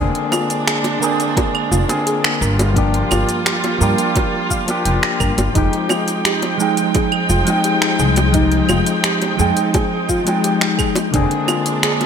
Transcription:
Already playing: D3 G#3 A#3 C4 D4
0.00 G#4
0.15 closed hi-hat
0.32 F4, high bongo, claves, shaker
0.50 closed hi-hat, shaker
0.67 G#4, finger snap, closed hi-hat, shaker
0.84 closed hi-hat, high bongo
0.99 D3 A#3 C4 A#4, shaker
1.04 G#4
1.20 closed hi-hat, shaker
1.37 A#4, kick, closed hi-hat, high bongo, shaker
1.55 claves
1.71 F1 F4, shaker
1.88 D3 A#3 C4 G#4, closed hi-hat, high bongo, shaker
2.07 G#4, closed hi-hat, shaker
2.24 finger snap, closed hi-hat
2.41 G1 G3 F4 A#4, shaker
2.59 closed hi-hat, high bongo, shaker
2.73 F3 A#3 D4, kick, closed hi-hat, shaker
2.78 G4
2.94 closed hi-hat
3.11 G1 F4, high bongo, claves, shaker
3.29 closed hi-hat, shaker
3.46 G4, finger snap, closed hi-hat, shaker
3.64 closed hi-hat, high bongo
3.78 G2 F3 A#3 D4 A#4, shaker
3.83 G4
3.98 closed hi-hat, shaker
4.16 A#4, kick, closed hi-hat, high bongo, shaker
4.51 F5, kick, shaker
4.66 F3 A#3 D4, closed hi-hat, high bongo, shaker
4.71 G4
4.85 F1 G5, closed hi-hat, shaker
5.03 finger snap, closed hi-hat
5.20 G1 A#4, kick, claves, shaker
5.38 G1, closed hi-hat, high bongo, shaker
5.53 F1 F3 G#3 C4 D#4 G5, kick, closed hi-hat, shaker
5.58 G4
5.73 closed hi-hat
5.89 F4, high bongo, claves, shaker
6.08 closed hi-hat, shaker
6.25 G4, finger snap, closed hi-hat, shaker
6.42 closed hi-hat, high bongo
6.57 F3 G#3 D#4 G#4, shaker
6.62 G5
6.77 closed hi-hat, shaker
6.95 G#4, kick, closed hi-hat, high bongo, shaker
7.12 claves
7.29 F1 F4, shaker
7.45 F3 G#3 D#4, closed hi-hat, high bongo, shaker
7.50 G5
7.64 G4, closed hi-hat, shaker
7.82 finger snap, closed hi-hat
7.99 C2 G#4, shaker
8.16 closed hi-hat, high bongo, shaker
8.32 F3 G#3 D#4, kick, closed hi-hat, shaker
8.37 G4
8.52 closed hi-hat
8.69 F1 F4, high bongo, claves, shaker
8.86 closed hi-hat, shaker
9.04 G4, finger snap, closed hi-hat, shaker
9.22 closed hi-hat, high bongo
9.37 F2 F3 G#3 D#4 G#4, shaker
9.41 G5
9.57 closed hi-hat, shaker
9.74 G#4, kick, closed hi-hat, high bongo, shaker
10.09 F4, kick, shaker
10.24 F3 G#3 D#4, closed hi-hat, high bongo, shaker
10.29 G5
10.44 G4, closed hi-hat, shaker
10.61 finger snap, closed hi-hat
10.79 G#4, kick, claves, shaker
10.96 closed hi-hat, high bongo, shaker
11.11 F1 D3 G#3 A#3 C4 D4, kick, closed hi-hat, shaker
11.16 G#4
11.31 closed hi-hat
11.48 F4, high bongo, claves, shaker
11.66 closed hi-hat, shaker
11.83 G#4, finger snap, closed hi-hat, shaker
12.01 closed hi-hat, high bongo

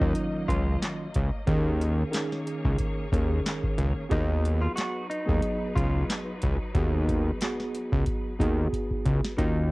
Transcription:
Already playing: F#3 A#3 D#4 D#5
0.00 D#2 D#3 F#3 C#4 F4, kick
0.15 closed hi-hat
0.48 C#2 F4, kick, closed hi-hat
0.83 snare, clap, closed hi-hat
1.14 C#2, kick, closed hi-hat
1.47 D#2 D#3 A#3 C#4 G#4 A#4 C#5, kick, closed hi-hat
1.81 closed hi-hat
2.11 D#3 C#4 G#4 A#4, snare, closed hi-hat
2.15 clap
2.32 snare
2.47 closed hi-hat
2.65 C#2, kick
2.79 kick, closed hi-hat
3.12 D#2 D#3 C#4 G#4 A#4, kick, closed hi-hat
3.46 snare, clap, closed hi-hat
3.63 kick
3.78 C#2, closed hi-hat
4.09 D#2 F#3 B3 D#4 F#4 G#4 B4, kick, closed hi-hat
4.45 closed hi-hat
4.61 F4
4.76 F#4, snare, clap, closed hi-hat
5.10 D#4, closed hi-hat
5.26 D#2 F#3 B3 G#4, kick
5.42 closed hi-hat
5.75 C#2 F4, kick, closed hi-hat
6.10 snare, clap, closed hi-hat
6.42 C#2, kick, closed hi-hat
6.75 D#2 B3 F#4 G#4, kick, closed hi-hat
7.09 kick, closed hi-hat
7.41 B3 F#4 G#4, snare, clap, closed hi-hat
7.60 snare
7.75 closed hi-hat
7.92 C#2, kick
8.06 kick, closed hi-hat
8.39 D#2 B3 F#4 G#4, kick, closed hi-hat
8.73 kick, closed hi-hat
8.91 kick
9.06 C#2, kick, closed hi-hat
9.25 snare
9.37 D#2 D#3 C#4 D#4 F4 F#4, kick, closed hi-hat

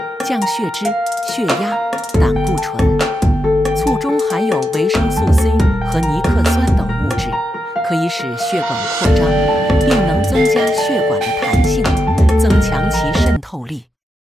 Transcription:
Already playing: G5 A#5
0.00 A#4
0.20 G5, cross-stick, closed hi-hat
0.42 A#5, closed hi-hat
0.63 A#4
0.74 closed hi-hat
0.85 F5, closed hi-hat
1.06 closed hi-hat
1.12 closed hi-hat
1.17 closed hi-hat
1.23 closed hi-hat
1.28 A#4, closed hi-hat
1.49 F5, snare, clap, closed hi-hat
1.71 A#5
1.93 A#4, cross-stick, closed hi-hat
1.98 closed hi-hat
2.04 closed hi-hat
2.09 closed hi-hat
2.14 G1 A4, kick, closed hi-hat
2.36 G5
2.47 closed hi-hat
2.58 A5, closed hi-hat
2.79 G1 A4, kick, cross-stick, closed hi-hat
3.01 G5, snare, clap, closed hi-hat
3.22 G1, kick, closed hi-hat
3.44 A4
3.65 G5, cross-stick, closed hi-hat
3.76 A#1
3.87 G1 A5, closed hi-hat
4.08 A4
4.19 closed hi-hat
4.30 G5, closed hi-hat
4.52 cross-stick, closed hi-hat
4.62 closed hi-hat
4.73 A4, closed hi-hat
4.95 G1 G5, kick, snare, clap, closed hi-hat
5.16 G2 A5
5.27 D2, kick
5.38 A4, cross-stick, closed hi-hat
5.60 D#1 A#4, kick, closed hi-hat
5.81 G5
5.92 A#1, closed hi-hat
6.03 A#5, closed hi-hat
6.08 D#1
6.24 D#2 A#4, kick, cross-stick, closed hi-hat
6.46 G5, snare, clap, closed hi-hat
6.67 D#1, kick, closed hi-hat
6.89 A#4
7.00 A#2
7.11 G5, cross-stick, closed hi-hat
7.16 D#1
7.32 A#5
7.54 A#4
7.76 F5
8.19 A#4, reverse cymbal
8.40 F5
8.62 A#5
8.84 A#4
9.05 G1 A4 D5, kick, closed hi-hat, downlifter
9.27 G5
9.48 A5
9.70 G1 A4, kick, cross-stick
9.81 closed hi-hat
9.91 G5, snare, clap, closed hi-hat
10.13 G2
10.24 closed hi-hat
10.29 G1
10.34 A4 F5
10.45 closed hi-hat
10.56 D#5 G5, cross-stick
10.67 closed hi-hat
10.77 D5 A5, closed hi-hat
10.99 A4
11.21 G5
11.42 F5, cross-stick
11.53 G1, kick, closed hi-hat
11.64 A4, closed hi-hat
11.75 F1
11.85 G1 G5, kick, snare, clap, closed hi-hat
11.97 closed hi-hat
12.07 G2 A5
12.18 D2, kick, closed hi-hat
12.29 A4, cross-stick, closed hi-hat
12.50 D#1 A#4 D#5, kick, closed hi-hat
12.72 G5
12.83 A#1
12.93 A#5
12.99 D#1
13.15 D#2 A#4, kick, cross-stick
13.26 closed hi-hat

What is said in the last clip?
降血脂、血压、胆固醇。醋中含有维生素 C 和尼克酸等物质，可以使血管扩张，并能增加血管的弹性，增强其渗透力。